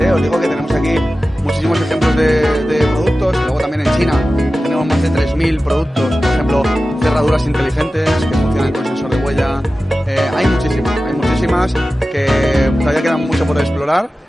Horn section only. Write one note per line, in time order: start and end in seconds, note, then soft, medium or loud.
2.02 2.14 D#3 loud
2.02 2.14 B3 loud
2.02 2.14 F#4 loud
2.43 2.52 G#3 medium
2.43 2.52 E4 medium
2.43 2.52 G#4 loud
2.80 2.93 F#3 medium
2.80 2.93 D#4 medium
2.80 2.93 A4 medium
3.33 3.46 D#3 medium
3.33 3.46 B3 medium
3.33 3.46 F#4 loud
3.86 3.95 B2 medium
3.86 3.95 A3 medium
3.86 3.95 D#4 loud
6.23 6.35 D#3 loud
6.23 6.35 B3 loud
6.23 6.35 F#4 loud
6.64 6.73 G#3 medium
6.64 6.73 E4 medium
6.64 6.73 G#4 loud
7.02 7.14 F#3 medium
7.02 7.14 D#4 medium
7.02 7.14 A4 medium
7.54 7.66 D#3 medium
7.54 7.67 B3 medium
7.54 7.66 F#4 medium
8.07 8.16 B2 medium
8.07 8.16 A3 medium
8.07 8.16 D#4 loud
10.43 10.56 D#3 loud
10.43 10.56 B3 loud
10.43 10.56 F#4 loud
10.85 10.94 G#3 medium
10.85 10.94 E4 medium
10.85 10.94 G#4 loud
11.22 11.35 F#3 medium
11.22 11.35 D#4 medium
11.22 11.35 A4 loud
11.75 11.87 D#3 medium
11.75 11.87 B3 medium
11.75 11.87 F#4 loud
12.28 12.37 B2 medium
12.28 12.37 A3 medium
12.28 12.37 D#4 loud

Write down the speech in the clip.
¿eh? Os digo que tenemos aquí muchísimos ejemplos de, de productos. Luego también en China tenemos más de 3.000 productos, por ejemplo, cerraduras inteligentes que funcionan con sensor de huella. Eh, hay muchísimas, hay muchísimas que todavía quedan mucho por explorar